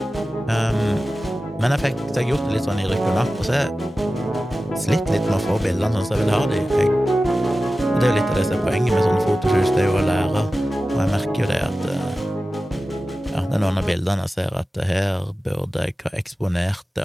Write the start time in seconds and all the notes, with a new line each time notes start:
Already playing: G#3 C4
0.14 C2 D#3 G#3, concert bass drum, snare
0.33 G#3 D#4 G#4 D#5
0.51 G#3 A3 D#4 G#4 D#5, snare
0.69 C#2 E3 G#3, concert bass drum, snare
0.88 F#3 G#3 C#4 E4 E5
1.05 E3 G#3 C#4 E4 E5
1.24 G#1 F#3, concert bass drum, snare
1.42 G#3 C#4 E4 E5
1.53 E3
1.60 F#3 G#3 C#4 E4 E5, snare
1.78 A1 C#3 E3, concert bass drum, snare, crash
1.96 A3 C#4 E4 E5, snare
2.07 G#3
2.15 A3 C#4 E4 E5, snare
2.33 E2 C#4, concert bass drum, snare
2.51 A3 C#4 E4 E5
2.70 A3 B3 C#4 E4 E5, snare
2.88 A1 F#3 A3, concert bass drum, snare
3.05 A3 C#4 E4 E5
3.23 G#3 A3 C#4 E4 E5
3.42 E2 E3 A3, concert bass drum, snare
3.60 E3 A3 C#4 E4 E5
3.78 F#3 A3 C#4 E4 E5, snare
3.97 G#1 B2 G#3, concert bass drum, snare
4.15 B3 E4 E5, snare
4.25 A3
4.33 G#3 B3 E4 E5, snare
4.51 G#1 E3, concert bass drum, snare
4.69 E3 B3 E4 E5
4.87 F#3 B3 E4 E5, snare
5.06 A1 C#3 E3, concert bass drum, snare
5.24 C#3 A3 C#4 E4 E5
5.42 F#3 A3 C#4 E4 E5
5.60 E2 E3, concert bass drum, snare
5.79 A3 C#4 E4 E5
5.98 A3 C#4 E4 E5
6.15 C2 D#3 G#3, concert bass drum, snare, crash
6.33 G#3 D#4 G#4 C5, snare
6.44 C4
6.51 G#3 D#4 G#4 C5, snare
6.70 C2 C3 G#4, concert bass drum, snare
6.88 G#3 D#4 G#4 C5
7.06 G#3 D#4 F#4 G#4 C5, snare
7.24 B1 C#3 F4, concert bass drum, snare
7.42 D3 G#3 C#4 G#4 C#5
7.61 C#3 G#3 C#4 G#4 C#5
7.79 B1 G#3 C#4, concert bass drum, snare
7.97 G#3 C#4 G#4 C#5
8.15 G#3 C#4 D4 G#4 C#5, snare
8.33 A1 C#4, concert bass drum, snare
8.51 A3 C#4 F#4 F#5, snare
8.62 E4
8.69 A3 C#4 F#4 F#5, snare
8.88 A1 F#3 A4, concert bass drum, snare
9.06 A3 C#4 F#4 F#5
9.24 A3 C#4 F#4 G#4 F#5, snare
9.43 C2 D#3 F#4, concert bass drum, snare
9.61 E3 G#3 D#4 G#4 D#5
9.79 D#3 G#3 D#4 G#4 D#5
9.98 C2 D#4, concert bass drum, snare
10.16 G#3 D#4 G#4 D#5
10.34 G#3 C4 D#4 G#4 D#5, snare
10.52 C#2 C#3 C#4, concert bass drum, snare, crash
10.70 G#3 E4 G#4 C#5, snare
10.81 B3
10.89 G#3 C#4 E4 G#4 C#5, snare
11.07 G#1 D#4, concert bass drum, snare
11.25 G#3 E4 G#4 C#5
11.36 C#4
11.42 G#3 A3 E4 G#4 C#5, snare
11.61 F#2 B3, concert bass drum, snare
11.79 A3 D#4 D#5
11.90 C#4
11.98 A3 B3 D#4 D#5
12.16 G#2 D#3 C4, concert bass drum, snare
12.35 G#3 D#4 G#4 D#5
12.45 G#3
12.52 G#3 C4 D#4 G#4 D#5, snare
12.70 C#2 E3 C#4, concert bass drum, snare
12.89 G#3 C#4 G#4 E5, snare
13.07 G#3 C#4 G#4 E5, snare
13.25 G#1 C#3, concert bass drum, snare
13.43 G#3 C#4 G#4 E5
13.54 E3
13.62 F#3 G#3 C#4 G#4 E5, snare
13.80 C#2 G#3, concert bass drum, snare